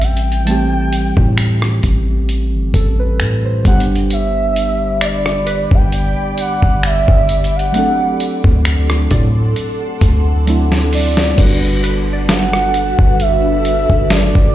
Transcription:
Already playing: A1 E3 G3 A3 C4 G4
0.01 G5, closed hi-hat
0.17 closed hi-hat
0.32 closed hi-hat
0.45 E3 G3 A3 A5, closed hi-hat
0.50 C4 G4
0.93 closed hi-hat
1.17 A2, kick
1.38 finger snap, closed hi-hat
1.62 cross-stick
1.83 A1, kick, closed hi-hat
2.29 closed hi-hat
2.53 G1
2.74 A1 A4, kick, closed hi-hat
2.99 B4
3.20 A2, finger snap, closed hi-hat
3.45 C5
3.63 G1 D3 G3 B3, kick, closed hi-hat
3.67 D4 G4 F#5
3.80 closed hi-hat
3.95 closed hi-hat
4.10 G4 D5 E5 B5 D6, closed hi-hat
4.56 closed hi-hat
5.01 D5, finger snap, closed hi-hat
5.26 cross-stick
5.46 B4, closed hi-hat
5.71 G1 G5, kick
5.92 closed hi-hat
6.38 F#5, closed hi-hat
6.62 G1, kick
6.83 E5, finger snap, closed hi-hat
7.08 G1, kick
7.29 closed hi-hat
7.44 closed hi-hat
7.56 F#5, closed hi-hat
7.72 F#3 A3 C4 A4 F#5 C6, closed hi-hat
7.77 D4 A4
8.20 closed hi-hat
8.44 D2, kick
8.65 finger snap, closed hi-hat
8.90 cross-stick
9.11 A2 D5, kick, closed hi-hat
9.56 closed hi-hat
10.01 D2, kick, closed hi-hat
10.46 F#3 A3 C4 D4 E4, closed hi-hat
10.72 snare
10.93 D5, open hi-hat
11.17 snare
11.36 G1 G3 B3 D4 F#4 A4 B4, kick, closed hi-hat, crash
11.40 F#4 B4
11.84 B4, closed hi-hat
12.13 D5
12.29 F#5, snare, closed hi-hat
12.53 cross-stick
12.74 closed hi-hat
12.99 G1, kick
13.20 E5, closed hi-hat
13.65 closed hi-hat
13.90 G1, kick
14.10 D5, snare, closed hi-hat
14.35 G1, kick

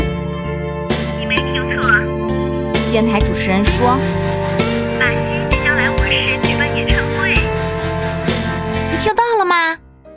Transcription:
Already playing: F3 A4 D5 A5 C6
0.00 D2
0.44 D2 F3
0.90 D2 A3, snare, closed hi-hat
1.36 D2 C4 F4
1.82 D2 A3, closed hi-hat
2.29 D2 C4
2.74 D2 A3 A4, snare, closed hi-hat
3.21 F1 C4, kick
3.65 G1 G2 D3 F3 G4 A#5, kick, closed hi-hat
3.70 A#3 D4 G4
4.13 G1 F3 D5
4.59 G1 A#3 A#4, snare, closed hi-hat
5.05 G1 D4
5.51 G1 G2 D3 F3 A#3 D4 G4 C5, kick, closed hi-hat
5.97 G1 D4, kick
6.43 G1 A#3 A#4, snare, closed hi-hat
6.89 G1 A#3 D4 G4, kick
6.94 F3
7.36 F1 E3 F3 C4 E4 A4 E5 C6, kick, closed hi-hat
7.82 F1 E3
8.28 F1 A3, snare, closed hi-hat
8.74 F1 C4 E4 A4
8.78 C4

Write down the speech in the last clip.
你没听错。电台主持人说：“马西即将来我市举办演唱会。”你听到了吗？